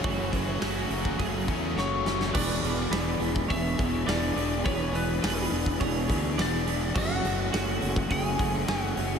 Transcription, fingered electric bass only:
\new Staff \with { instrumentName = "Fingered electric bass" } { \clef bass \time 4/4 \key e \mixolydian \tempo 4 = 104 fis,,4 fis,,8 fis,,8 fis,,8 e,8 fis,,4 | e,,8 e,,8 e,,8 e,,8 e,,8 e,,8 e,,8 e,,8 | e,,4 e,,8 e,,8 e,,8 d,8 e,,4 | fis,,8 fis,,8 fis,,8 fis,,8 fis,,8 fis,,8 fis,,8 fis,,8 | }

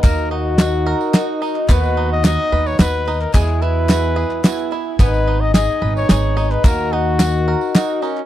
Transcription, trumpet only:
\new Staff \with { instrumentName = "Trumpet" } { \time 3/4 \key dis \phrygian \tempo 4 = 109 ais'8 fis'2 r8 | b'8. dis''16 dis''8. cis''16 b'8. ais'16 | gis'8 b'2 r8 | b'8. dis''16 dis''8. cis''16 cis''8. b'16 |
ais'8 fis'2 r8 | }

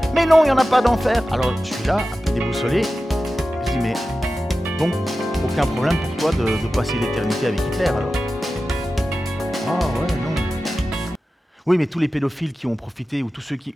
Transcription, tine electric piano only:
\new Staff \with { instrumentName = "Tine electric piano" } { \time 4/4 \key fis \minor \tempo 4 = 107 << { eis''16 r2. r8. | r4. dis''8 \tuplet 3/2 { eis''8 eis''8 g''8 } <g'' ais''>16 eis''16 <dis'' a''>16 cis''16~ | cis''16 r2. r8. | r2. b'8 cis''16 eis''16~ |
eis''16 r2. r8. | } \\ { <a cis' e' fis' cis''>8 r16 <a cis' e' fis' cis''>16 r16 <a cis' e' fis' cis''>4. r4 r16 | <bes des' f' aes' des''>16 r16 <bes des' f' aes' des''>8. r16 <bes des' f' aes' bes'>8 <ais dis' eis' g' cis''>4. r8 | <a d' f' g' c''>8 r16 <a d' f' g' c''>16 r16 <a d' f' g' c''>4. r4 r16 | <b d' fis' gis' d''>16 r16 <b d' fis' gis' cis'' d''>8. r16 <b d' fis' gis' d''>8 <b cis' eis' gis' cis''>4. r8 |
<a cis' e' fis' cis''>8 r16 <a cis' e' fis' cis''>16 r16 <a cis' e' fis' cis''>4. r4 r16 | } >> }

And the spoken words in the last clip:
Mais non, il n'y en a pas d'enfer. Alors, je suis là, un peu déboussolé. Je dis, mais donc, aucun problème pour toi de, de passer l'éternité avec Hitler, alors? Ah ouais, non. Oui, mais tous les pédophiles qui ont profité, ou tous ceux qui.